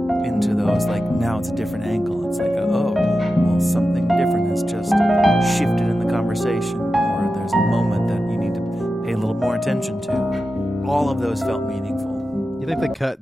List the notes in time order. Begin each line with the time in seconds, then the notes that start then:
Already playing: F1 C2 C4 F4 G#5
0.09 F5
0.32 G#3
0.65 A#1 D#5
1.10 F2
1.48 C#4
1.86 F4
2.24 C#4
2.39 C#5
2.62 G#3
2.96 A#1 D#5
3.36 F2
3.74 C#4
4.10 F4 F5
4.50 C#4
4.87 G#3
4.92 G5
5.00 F5
5.09 D#5
5.18 F5
5.24 A#1 G5
5.65 A#2
6.04 C#4
6.40 G4
6.79 C#4
6.94 G#5
7.17 G3
7.53 A#1 A#5
7.96 A#2
8.38 C#4
8.80 G4
9.24 C#4
9.42 D#5
9.67 G3
10.08 C2 D#5
10.56 G2
11.01 C4
11.41 G4 E5
11.89 C4
12.33 G3
12.71 F5
12.77 C2 E5
12.90 C#5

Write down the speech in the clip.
into those, like now it's a different angle. It's like a, oh, well, something different has just shifted in the conversation, or there's a moment that you need to pay a little more attention to, and all of those felt meaningful. You think they cut?